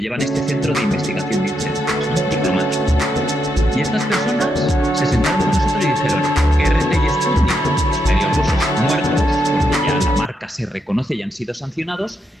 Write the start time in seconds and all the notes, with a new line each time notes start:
0.18 D3 A3 C#4 F#4 A4, shaker
0.22 C#5
0.35 shaker
0.48 shaker
0.63 low conga, shaker
0.76 clap, shaker
0.91 high conga, shaker
1.04 D4, shaker
1.19 shaker
1.32 F#4, shaker
1.47 shaker
1.60 high conga, shaker
1.75 shaker
1.87 D3 A3 F#4 A4 B4, clap, shaker
2.03 shaker
2.17 C#5, shaker
2.31 high conga, shaker
2.42 D3 A3 C#4 F#4, shaker
2.46 C#5
2.60 shaker
2.73 shaker
2.87 D2, low conga, shaker
3.01 clap, shaker
3.16 high conga, shaker
3.28 D4, shaker
3.44 shaker
3.56 A1 F#4, shaker
3.72 shaker
3.84 high conga, shaker
4.00 clap, shaker
4.13 A4 D5, clap, shaker
4.28 shaker
4.39 D3 A3 F#4 C#5, shaker
4.55 high conga, shaker
4.66 D3 F#3 D4 F#4 A4 C#5 F#5, kick, shaker
4.71 C#5
4.84 shaker
4.97 shaker
5.12 kick, low conga, shaker
5.25 A5, clap, shaker
5.40 high conga, shaker
5.53 kick, shaker
5.68 shaker
5.81 A5, shaker
5.96 shaker
6.09 high conga, shaker
6.24 clap, shaker
6.35 D2 D3 D4 F#4 B4, clap, shaker
6.52 shaker
6.65 A1, shaker
6.80 high conga, shaker
6.91 D3 D4 E4 F#4 B5, kick, shaker
6.95 C#5
7.08 shaker
7.21 shaker
7.36 D2, kick, low conga, shaker
7.49 clap, shaker
7.65 high conga, shaker
7.77 kick, shaker
7.93 shaker
8.05 A1 A5, shaker
8.21 shaker
8.33 kick, high conga, shaker
8.48 kick, clap, shaker
8.56 G5
8.61 F#5, clap, shaker
8.77 shaker
8.88 D3 D4 F#4 C#5, shaker
9.04 high conga, shaker
9.15 D3 B3 D4 A4 A5, kick, shaker
9.20 C#5
9.32 shaker
9.45 shaker
9.60 kick, low conga, shaker
9.73 B5, clap, shaker
9.88 high conga, shaker
10.01 kick, shaker
10.16 shaker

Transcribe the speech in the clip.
llevan este centro de investigación de injerencias, ¿no? diplomático. Y estas personas se sentaron con nosotros y dijeron, RT y Sputnik, los medios rusos, muertos, porque ya la marca se reconoce y han sido sancionados,